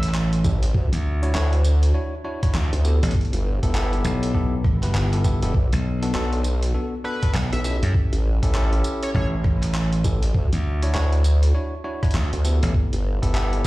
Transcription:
Already playing: A1 E5
0.03 closed hi-hat
0.09 clap
0.14 clap
0.33 closed hi-hat
0.44 A1 C#4 E4 G4 A4, kick, tambourine
0.63 closed hi-hat
0.74 D2, kick
0.93 D2, closed hi-hat
1.23 D4 E4 F#4 C#5, closed hi-hat
1.34 D2 D4 E4 F#4 C#5, cross-stick, clap
1.53 closed hi-hat
1.64 tambourine
1.83 closed hi-hat
1.94 D4 E4 F#4 C#5
2.24 D4 E4 F#4 C#5
2.43 D4 E4 F#4 C#5, kick, cross-stick, closed hi-hat
2.54 D2, clap
2.73 D2, closed hi-hat
2.84 B3 E4 G4 A4, tambourine
3.03 A1, closed hi-hat
3.05 closed hi-hat
3.11 kick, closed hi-hat
3.15 closed hi-hat
3.21 closed hi-hat
3.25 closed hi-hat
3.33 G1, closed hi-hat
3.63 G1 B3 E4 G4 A4, kick, closed hi-hat
3.75 B3 E4 G4 A4, cross-stick, clap
3.93 closed hi-hat
4.04 B1, tambourine
4.23 closed hi-hat
4.34 B3 E4 G4 A4, kick
4.64 kick, cross-stick
4.83 B3 E4 G4 B4, clap, closed hi-hat
4.94 G1, clap
5.13 B3 E4 G4 A4, closed hi-hat
5.24 B3 E4 G4 A4, kick, tambourine
5.43 E1 B3 E4 G4 A4, closed hi-hat
5.54 B1, kick
5.73 B1, closed hi-hat
6.03 B3 D4 F#4 A4, closed hi-hat
6.14 B1 B3 D4 F#4 A4, cross-stick, clap
6.33 closed hi-hat
6.44 tambourine
6.63 closed hi-hat
6.74 B3 D4 F#4 A4
7.04 B3 D4 F#4 A4 B4
7.23 B3 D4 F#4 A4, kick, cross-stick, closed hi-hat
7.34 B1, clap
7.53 B1 E5, closed hi-hat
7.64 C#4 E4 G4 A4 E5, tambourine
7.83 F#2, closed hi-hat
7.94 kick
8.13 A1, closed hi-hat
8.43 A1 C#4 E4 G4 A4, kick, closed hi-hat
8.54 C#4 E4 G4 A4, cross-stick, clap
8.73 closed hi-hat
8.84 tambourine
9.03 C#5, closed hi-hat
9.14 A1 C#4 E4 G4 A4 C#5, kick
9.44 kick, cross-stick
9.63 clap, closed hi-hat
9.74 clap
9.93 closed hi-hat
10.04 A1 C#4 E4 G4 A4, kick, tambourine
10.23 closed hi-hat
10.35 D2, kick
10.53 D2, closed hi-hat
10.82 D4 E4 F#4 C#5, closed hi-hat
10.94 D2 D4 E4 F#4 C#5, cross-stick, clap
11.13 closed hi-hat
11.24 tambourine
11.43 closed hi-hat
11.55 D4 E4 F#4 C#5
11.84 D4 E4 F#4 C#5
12.03 D4 E4 F#4 C#5, kick, cross-stick, closed hi-hat
12.04 closed hi-hat
12.11 D2, clap, closed hi-hat
12.33 D2, closed hi-hat
12.45 B3 E4 G4 A4, tambourine
12.63 A1, closed hi-hat
12.74 kick
12.93 G1, closed hi-hat
13.22 G1 B3 E4 G4 A4, kick, closed hi-hat
13.34 B3 E4 G4 A4, cross-stick, clap
13.53 closed hi-hat

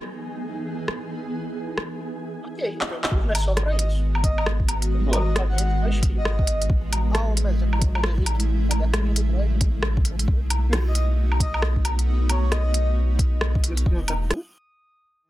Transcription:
Already playing: E3 B3 D#4 G#4 G#5
0.88 cross-stick
1.34 E4
1.78 cross-stick
2.81 clap
3.04 clap
3.12 G#1 D#3 G#3 B3 F#4, kick
3.35 closed hi-hat, low woodblock
3.57 cross-stick, closed hi-hat
3.71 D#5
3.79 D#5, closed hi-hat
4.15 low woodblock
4.23 D#5, kick, closed hi-hat
4.38 low woodblock
4.46 cross-stick
4.60 kick
4.69 closed hi-hat, low woodblock
4.82 closed hi-hat
5.13 D#5, closed hi-hat, low woodblock
5.36 cross-stick, closed hi-hat
5.49 F#5
5.58 closed hi-hat
6.03 kick, closed hi-hat
6.17 D#5
6.25 cross-stick
6.39 kick
6.47 closed hi-hat
6.62 closed hi-hat
6.69 A1 C#3 A3 E4, kick
6.93 closed hi-hat, low woodblock
7.15 cross-stick, closed hi-hat
7.37 closed hi-hat
7.73 low woodblock
7.82 kick, closed hi-hat
7.95 low woodblock
8.04 cross-stick
8.18 kick
8.26 closed hi-hat, low woodblock
8.40 closed hi-hat
8.71 closed hi-hat, low woodblock
8.94 cross-stick, closed hi-hat
9.16 closed hi-hat
9.61 kick, closed hi-hat
9.83 cross-stick
9.97 kick
10.05 closed hi-hat
10.19 closed hi-hat
10.28 B1 B3 D#4 F#4, kick
10.50 closed hi-hat, low woodblock
10.73 cross-stick, closed hi-hat
10.88 D#5
10.95 D#5, closed hi-hat
11.32 low woodblock
11.40 D#5, kick, closed hi-hat
11.54 low woodblock
11.62 cross-stick
11.76 kick
11.85 closed hi-hat, low woodblock
11.99 closed hi-hat
12.29 C#5, closed hi-hat, low woodblock
12.52 D#5, cross-stick, closed hi-hat
12.74 closed hi-hat
13.19 kick, closed hi-hat
13.41 cross-stick
13.55 kick
13.64 closed hi-hat
13.77 closed hi-hat
13.86 E1 G#3 B3 E4, kick
14.08 closed hi-hat, low woodblock
14.31 cross-stick, closed hi-hat

